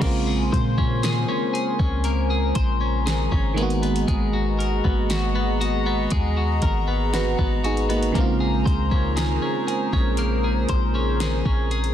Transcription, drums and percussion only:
0.02 kick, closed hi-hat, crash
0.52 kick, closed hi-hat
0.78 kick
1.03 snare, closed hi-hat
1.55 closed hi-hat
1.80 kick
2.04 closed hi-hat
2.55 kick, closed hi-hat
3.07 snare, closed hi-hat
3.32 kick
3.58 closed hi-hat
3.70 closed hi-hat
3.83 closed hi-hat
3.96 closed hi-hat
4.08 kick, closed hi-hat
4.60 closed hi-hat
4.85 kick
5.10 snare, closed hi-hat
5.61 closed hi-hat
6.10 kick, closed hi-hat
6.62 kick, closed hi-hat
7.14 snare, closed hi-hat
7.39 kick
7.64 closed hi-hat
7.77 closed hi-hat
7.90 closed hi-hat
8.03 closed hi-hat
8.15 kick, closed hi-hat
8.66 kick, closed hi-hat
8.92 kick
9.17 snare, closed hi-hat
9.68 closed hi-hat
9.93 kick
10.17 closed hi-hat
10.69 kick, closed hi-hat
11.20 snare, closed hi-hat
11.46 kick
11.71 closed hi-hat
11.84 closed hi-hat

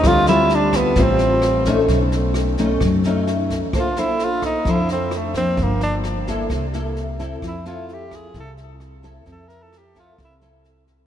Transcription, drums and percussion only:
0.04 kick, cross-stick, snare
0.27 snare
0.49 snare
0.73 kick, cross-stick, snare
0.96 kick, snare
1.19 snare
1.42 cross-stick, snare
1.65 kick, snare
1.88 kick, snare
2.12 snare
2.34 cross-stick, snare
2.58 kick, snare
2.81 kick, cross-stick, snare
3.04 snare
3.27 snare
3.50 kick, snare
3.73 kick, cross-stick, snare
3.96 snare
4.19 snare
4.42 kick, cross-stick, snare
4.65 kick, snare
4.89 snare
5.11 cross-stick, snare
5.34 kick, snare
5.57 kick, snare
5.81 snare
6.04 cross-stick, snare
6.27 kick, snare
6.50 kick, cross-stick, snare
6.73 snare
6.96 snare
7.19 kick, snare
7.42 kick, cross-stick, snare
7.65 snare
7.89 snare
8.11 kick, cross-stick, snare
8.34 kick, snare
8.57 snare
8.80 cross-stick, snare
9.03 kick, snare
9.26 kick, snare
9.50 snare
9.73 cross-stick, snare
9.95 kick, snare
10.18 kick, cross-stick, snare
10.41 snare
10.64 snare
10.87 kick, snare

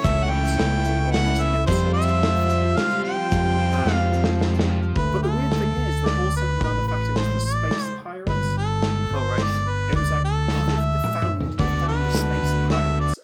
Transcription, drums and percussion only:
0.04 kick, closed hi-hat, shaker
0.19 shaker
0.32 shaker
0.45 shaker
0.59 snare, closed hi-hat
0.72 shaker
0.84 shaker
1.14 snare, closed hi-hat
1.25 shaker
1.67 kick, closed hi-hat, shaker
1.81 shaker
1.95 shaker
2.08 shaker
2.23 snare, closed hi-hat
2.36 shaker
2.50 shaker
2.78 snare, closed hi-hat
2.90 shaker
3.31 kick, closed hi-hat, shaker
3.44 shaker
3.72 shaker
3.87 snare
3.99 shaker
4.14 shaker
4.24 snare
4.40 snare, shaker
4.54 shaker
4.59 snare
4.82 shaker
4.96 kick, closed hi-hat
5.52 snare, closed hi-hat
6.06 snare, closed hi-hat
6.61 kick, closed hi-hat
7.16 snare, closed hi-hat
7.71 snare, closed hi-hat
8.27 kick, closed hi-hat
8.82 snare, closed hi-hat
9.38 snare, closed hi-hat
9.93 kick, closed hi-hat
10.48 snare
10.68 snare
11.04 mid tom
11.22 mid tom
11.41 floor tom
11.59 kick, closed hi-hat
12.14 snare, closed hi-hat
12.70 snare, closed hi-hat

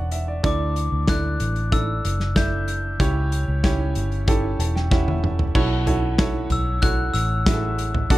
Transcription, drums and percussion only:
0.11 closed hi-hat
0.44 kick, closed hi-hat
0.76 closed hi-hat
1.07 kick, snare, closed hi-hat
1.40 closed hi-hat
1.56 closed hi-hat
1.72 kick, closed hi-hat
2.05 closed hi-hat
2.20 snare
2.36 kick, snare, closed hi-hat
2.68 closed hi-hat
3.00 kick, closed hi-hat
3.32 closed hi-hat
3.64 kick, snare, closed hi-hat
3.95 closed hi-hat
4.12 closed hi-hat
4.28 kick, closed hi-hat
4.60 closed hi-hat
4.76 snare
4.91 kick, snare
5.08 high tom
5.24 mid tom
5.39 floor tom
5.55 kick, crash
5.87 closed hi-hat, floor tom
6.18 kick, snare, closed hi-hat
6.50 closed hi-hat, floor tom
6.82 kick, closed hi-hat
7.15 closed hi-hat
7.46 kick, snare, closed hi-hat
7.78 closed hi-hat
7.95 floor tom
8.10 kick, closed hi-hat

